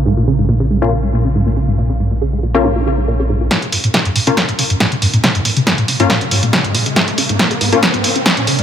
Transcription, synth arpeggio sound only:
X:1
M:4/4
L:1/16
Q:1/4=139
K:Bbm
V:1 name="Synth arpeggio sound" clef=bass
A,, B,, D, A,, B,, D, A,, B,, D, A,, B,, D, A,, B,, D, A,, | B,, D, A,, B,, D, A,, B,, D, A,, B,, D, A,, B,, D, A,, B,, | B,, D, A,, B,, D, A,, B,, D, A,, B,, D, A,, B,, D, A,, B,, | D, A,, B,, D, A,, B,, D, A,, B,, D, A,, B,, D, A,, B,, D, |
A,, B,, D, A,, B,, D, A,, B,, D, A,, B,, D, A,, B,, D, A,, |]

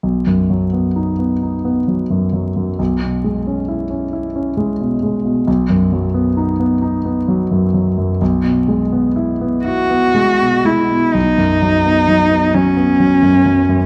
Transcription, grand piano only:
X:1
M:6/8
L:1/16
Q:3/8=44
K:B
V:1 name="Grand piano" clef=bass
B,,, F,, F, B, D B, D B, F, F,, F, F,, | B,,, B,, G, C E C E C G, B,, G, B,, | B,,, F,, F, B, D B, D B, F, F,, F, F,, | B,,, B,, G, B, E B, E B, G, B,, G, B,, |
B,,, F,, F, B, F, B, F, B, F, F,, F, F,, |]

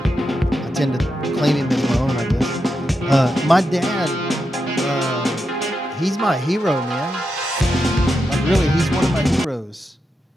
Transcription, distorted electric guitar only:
X:1
M:4/4
L:1/16
Q:"Swing 16ths" 1/4=127
K:Fm
V:1 name="Distorted electric guitar" clef=bass
F,4 E, z2 A, E, E, z F, E, A, z A, | z F, A, z F, z4 F, C z A, z3 | F,4 E, z2 A, F,4 E, z2 A, | z16 |
F,4 E, z2 A, E, E, z F, E, A, z A, |]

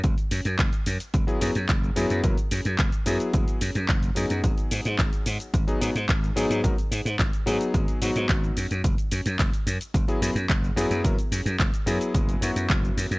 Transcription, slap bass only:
X:1
M:4/4
L:1/16
Q:1/4=109
K:F#mix
V:1 name="Slap bass" clef=bass
F,,, z F,, F,, F,,, z F,, z F,,, z F,, F,, F,,, z F,, F,, | F,,, z F,, F,, F,,, z F,, z F,,, z F,, F,, F,,, z F,, F,, | G,,, z G,, G,, G,,, z G,, z G,,, z G,, G,, G,,, z G,, G,, | G,,, z G,, G,, G,,, z G,, z G,,, z G,, G,, G,,, z F,, F,, |
F,,, z F,, F,, F,,, z F,, z F,,, z F,, F,, F,,, z F,, F,, | F,,, z F,, F,, F,,, z F,, z F,,, z F,, F,, F,,, z F,, F,, |]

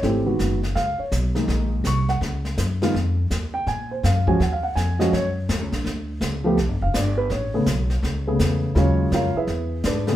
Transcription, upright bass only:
X:1
M:4/4
L:1/8
Q:"Swing" 1/4=165
K:Ebdor
V:1 name="Upright bass" clef=bass
A,,,2 G,,,2 D,, z _C,,2 | B,,,2 C,,2 D,,2 G,,2 | F,,2 E,,2 B,,2 G,,2 | E,,2 F,,2 G,,2 (3E,, D,, B,,, |
=D,,2 _D,,2 (3=B,,, =G,,, F,,, G,,,2 | =A,,,2 =B,,,2 ^C,,2 =E,,2 | E,,2 F,, z =E,,2 ^G,,2 |]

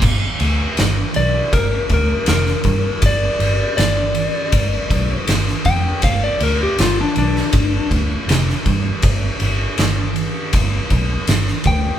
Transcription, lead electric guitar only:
X:1
M:4/4
L:1/16
Q:1/4=80
K:C
V:1 name="Lead electric guitar"
z6 d2 _B2 B2 B4 | d4 d8 z2 g2 | f d _B G F D D4 z6 | z12 z2 g2 |]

